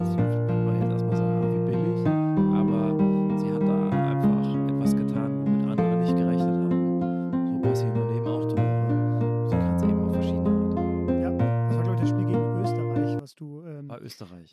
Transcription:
0.00 0.17 G2 medium
0.00 0.24 F3 soft
0.00 0.81 A#3 soft
0.00 0.17 D#4 medium
0.18 2.05 A#2 medium
0.18 2.06 D4 medium
0.48 1.10 F3 soft
0.81 1.42 A#3 soft
1.12 1.72 F3 soft
1.42 2.11 A#3 soft
1.73 2.11 F3 soft
2.05 3.91 D#3 medium
2.05 3.92 D#4 soft
2.37 2.98 G3 soft
2.68 3.28 A#3 soft
2.99 3.59 G3 soft
3.29 3.98 A#3 soft
3.61 3.98 G3 soft
3.92 5.77 C#3 medium
3.92 5.78 F4 soft
4.23 4.83 G#3 soft
4.54 5.14 C#4 soft
4.84 5.45 G#3 soft
5.15 5.84 C#4 soft
5.46 5.83 G#3 soft
5.78 7.63 F3 medium
5.78 7.64 A4 soft
6.08 6.70 C4 soft
6.40 7.00 F4 soft
6.71 7.31 C4 soft
7.01 7.70 F4 soft
7.33 7.70 C4 soft
7.63 8.56 A#2 medium
7.63 8.64 G4 soft
7.95 8.64 A#3 soft
8.26 8.63 D#4 soft
8.57 9.58 A#2 medium
8.89 9.58 D4 soft
9.21 9.58 A#3 soft
9.52 11.40 F2 medium
9.82 10.44 G#3 soft
10.13 11.07 C4 soft
10.45 11.46 G#3 soft
10.77 11.45 F4 soft
11.08 11.46 C4 medium
11.39 13.19 A#2 medium
11.71 12.32 A#3 soft
12.02 12.95 D4 soft
12.33 13.19 A#3 medium
12.64 13.19 F4 medium
12.96 13.19 D4 soft

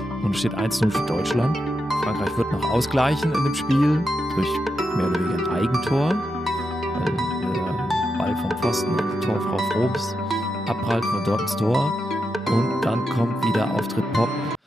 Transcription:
0.00 0.91 C2 medium
0.00 0.91 C3 medium
0.00 0.92 C3 medium
0.00 0.92 B3 medium
0.00 0.92 C4 medium
0.00 0.91 D4 medium
0.00 0.91 E4 medium
0.00 0.92 E4 medium
0.00 0.96 D5 medium
0.00 0.93 C6 medium
0.00 0.96 D6 medium
0.11 0.18 G3 medium
0.35 0.42 G3 medium
0.47 0.54 G3 medium
0.59 0.66 E4 medium
0.70 0.78 G3 medium
0.83 0.90 G3 medium
0.83 cross-stick medium
0.94 4.75 D2 medium
0.94 4.75 D3 medium
0.94 4.76 D3 medium
0.94 14.55 G3 medium
0.94 4.75 A3 medium
0.94 4.76 A3 medium
0.94 4.76 D4 medium
0.94 4.75 G4 medium
0.94 14.55 G4 medium
0.94 4.76 G4 medium
0.94 1.01 A4 medium
0.94 4.75 A4 medium
0.94 1.81 D6 medium
1.07 1.14 D4 medium
1.18 1.26 D4 medium
1.31 1.37 F#4 medium
1.31 cross-stick medium
1.42 1.49 D4 medium
1.55 1.61 A4 medium
1.66 1.73 D4 medium
1.79 1.85 D4 medium
1.90 1.98 D4 medium
1.90 2.53 C6 medium
2.03 2.10 F#4 medium
2.03 cross-stick medium
2.14 2.22 D4 medium
2.27 2.33 D4 medium
2.27 cross-stick medium
2.51 2.57 D4 medium
2.62 2.69 G4 medium
2.62 3.25 B5 medium
2.75 2.81 D4 medium
2.86 2.93 D4 medium
2.99 3.05 A4 medium
3.10 3.17 D4 medium
3.23 3.29 A4 medium
3.23 cross-stick medium
3.34 3.41 D4 medium
3.34 3.97 D6 medium
3.47 3.53 D4 medium
3.58 3.66 D4 medium
3.71 3.78 C5 medium
3.82 3.89 D4 medium
3.95 4.01 D4 medium
4.07 4.69 C6 medium
4.19 4.25 D4 medium
4.30 4.37 D4 medium
4.43 4.49 G4 medium
4.54 4.61 D4 medium
4.67 4.73 D4 medium
4.67 cross-stick medium
4.78 8.59 E2 medium
4.78 8.59 E3 medium
4.78 8.60 G3 medium
4.78 12.43 G3 medium
4.78 8.60 E4 medium
4.78 8.60 F#4 medium
4.78 4.85 G4 medium
4.78 10.51 F#5 medium
4.78 5.65 E6 loud
4.91 4.97 B3 medium
5.02 5.09 B3 medium
5.15 5.21 E4 medium
5.15 cross-stick medium
5.26 5.33 B3 medium
5.38 5.45 G4 medium
5.50 5.57 B3 medium
5.63 5.69 B3 medium
5.74 5.81 B3 medium
5.74 6.37 D6 medium
5.87 5.93 E4 loud
5.87 cross-stick medium
5.98 6.05 B3 medium
6.11 6.18 B3 medium
6.11 cross-stick medium
6.35 6.41 B3 medium
6.46 6.53 F#4 medium
6.46 7.09 B5 medium
6.59 6.65 B3 medium
6.71 6.78 B3 medium
6.83 6.90 G4 medium
6.94 7.01 B3 medium
7.07 7.13 G4 medium
7.07 cross-stick medium
7.18 7.25 B3 medium
7.18 7.81 B5 medium
7.31 7.37 B3 medium
7.42 7.50 B3 medium
7.55 7.61 F#4 medium
7.66 7.73 B3 medium
7.79 7.85 B3 medium
7.90 8.53 A5 medium
8.03 8.09 B3 medium
8.14 8.22 B3 medium
8.27 8.33 B3 medium
8.39 8.46 B3 medium
8.51 8.57 B3 medium
8.51 cross-stick medium
8.62 12.44 G2 medium
8.62 12.43 G2 medium
8.62 12.44 G3 medium
8.62 12.43 A3 medium
8.62 12.44 B3 medium
8.62 12.44 F#4 medium
8.62 8.70 F#4 medium
8.62 9.49 D6 loud
8.75 8.81 G3 medium
8.86 8.93 G3 medium
8.99 9.05 D4 medium
8.99 cross-stick medium
9.10 9.18 G3 medium
9.23 9.29 F#4 loud
9.34 9.42 G3 medium
9.47 9.54 G3 medium
9.58 9.65 G3 medium
9.58 10.21 B5 medium
9.71 9.78 D4 medium
9.71 cross-stick medium
9.82 9.89 G3 medium
9.95 10.01 G3 medium
9.95 cross-stick medium
10.19 10.25 G3 medium
10.30 10.38 E4 medium
10.30 10.93 B5 medium
10.43 10.49 G3 medium
10.54 10.61 G3 medium
10.67 10.73 F#4 medium
10.78 10.86 G3 medium
10.91 10.97 F#4 medium
10.91 cross-stick medium
11.02 11.09 G3 medium
11.02 11.65 D6 medium
11.15 11.22 G3 medium
11.27 11.34 G3 medium
11.39 11.45 A4 medium
11.50 11.57 G3 medium
11.63 11.69 G3 medium
11.75 12.37 B5 medium
11.87 11.93 G3 medium
11.98 12.05 G3 medium
12.11 12.17 E4 medium
12.22 12.29 G3 medium
12.35 12.41 G3 medium
12.35 cross-stick medium
12.46 14.55 C3 medium
12.46 14.55 G3 medium
12.46 14.55 B3 medium
12.46 14.55 C4 medium
12.46 14.55 D4 medium
12.46 12.53 E4 medium
12.46 14.55 E4 medium
12.46 13.33 C6 loud
12.46 riser medium
12.59 12.65 G3 medium
12.70 12.77 G3 medium
12.83 12.89 C4 medium
12.83 cross-stick medium
12.94 13.01 G3 medium
13.07 13.13 E4 medium
13.18 13.25 G3 medium
13.31 13.37 G3 medium
13.42 13.49 G3 medium
13.42 14.05 B5 medium
13.54 13.61 C4 medium
13.54 cross-stick medium
13.66 13.73 G3 medium
13.79 13.85 G3 medium
13.79 cross-stick medium
14.03 14.10 G3 medium
14.14 14.21 D4 medium
14.14 14.55 C6 medium
14.27 14.33 G3 medium
14.38 14.45 G3 medium
14.51 14.55 E4 medium

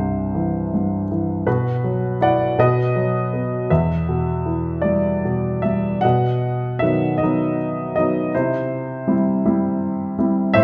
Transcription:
0.00 1.44 C2 soft
0.00 0.72 G2 soft
0.00 1.44 C3 soft
0.00 1.05 G4 soft
0.00 1.04 C5 medium
0.35 1.10 E3 soft
0.74 1.45 G2 soft
1.12 1.47 E3 soft
1.47 2.55 B2 medium
1.47 2.17 F#4 medium
1.47 2.23 B4 medium
1.84 2.56 F#3 soft
2.21 2.57 E4 soft
2.21 2.56 D5 medium
2.21 2.56 F#5 medium
2.59 3.67 B2 medium
2.59 3.67 B4 medium
2.59 3.74 D#5 medium
2.96 3.68 F#3 soft
3.33 3.69 B3 soft
3.70 6.00 E2 medium
3.70 5.60 B4 soft
3.70 5.60 E5 medium
4.09 5.23 B2 soft
4.46 5.99 E3 soft
4.82 5.63 G3 soft
4.82 5.65 D5 medium
5.25 6.01 B2 soft
5.62 6.02 G3 soft
5.62 6.04 E5 medium
6.01 8.29 B2 soft
6.01 7.16 D#5 medium
6.01 6.82 F#5 medium
6.79 7.56 D#3 soft
6.79 7.21 F#3 soft
6.79 7.21 B3 soft
6.79 7.20 E5 medium
7.18 7.94 D#5 medium
7.22 7.95 F#3 soft
7.22 7.95 B3 soft
7.22 7.95 D#4 soft
7.96 8.33 F#3 soft
7.96 8.33 B3 soft
7.96 8.33 D#4 soft
7.96 8.34 D#5 medium
8.34 10.52 C3 medium
8.34 9.07 E4 soft
8.34 9.12 C5 medium
9.07 9.44 G3 soft
9.07 9.44 C4 soft
9.07 9.44 E4 soft
9.45 10.16 G3 soft
9.45 10.16 C4 soft
9.45 10.16 E4 medium
10.19 10.54 G3 soft
10.19 10.54 C4 soft
10.19 10.54 E4 soft
10.54 10.64 A2 medium
10.54 10.64 C5 medium
10.54 10.64 E5 medium

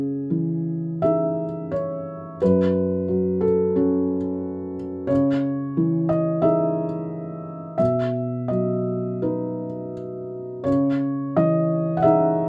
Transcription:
0.00 2.36 C#3 soft
0.00 1.02 G#4 soft
0.30 1.45 E3 soft
1.02 2.37 D#4 soft
1.02 2.37 G#4 soft
1.02 1.71 E5 medium
1.72 2.40 C#5 medium
2.42 5.07 F#2 soft
2.42 3.43 B4 medium
3.08 4.15 F#3 soft
3.41 4.76 A4 medium
3.76 5.06 C#4 soft
3.76 5.06 F#4 soft
5.07 7.75 C#3 medium
5.07 6.09 C#5 medium
5.77 6.84 E3 soft
6.09 6.43 D#5 medium
6.42 7.75 D#4 soft
6.42 7.76 G#4 soft
6.42 7.76 E5 medium
7.78 10.62 B2 soft
7.78 8.50 E5 medium
8.48 9.66 F#3 soft
8.48 9.94 D#5 soft
9.22 10.62 D#4 soft
9.22 10.62 B4 soft
10.64 12.48 C#3 soft
10.64 11.35 C#5 medium
11.37 12.45 E3 soft
11.37 11.97 D#5 medium
11.97 12.04 F#5 medium
12.02 12.48 D#4 soft
12.02 12.48 G#4 soft
12.02 12.48 E5 medium

